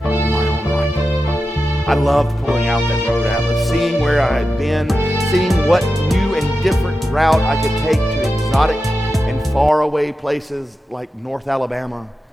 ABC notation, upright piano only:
X:1
M:4/4
L:1/8
Q:1/4=99
K:Dm
V:1 name="Upright piano"
[A,EFd]2 [A,Fd] [A,Fd] [A,Fd]2 [A,Fd]2 | [B,Fd]2 [B,Fd] [B,Fd] [B,Fd]2 [B,Fd]2 | [B,GA]2 [A,GA] [A,GB] [B,GB]2 [B,GB]2 | [A,Ec]2 [A,Ec] [A,EG] [A,Ec]2 [A,Ec]2 |]
V:2 name="Upright piano" clef=bass
A,,3 z4 z | z8 | [G,,D,]3 z4 z | [A,,E,]3 z4 z |]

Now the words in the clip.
in my own right. I loved pulling out that road atlas, seeing where I had been, seeing what new and different route I could take to exotic and faraway places like North Alabama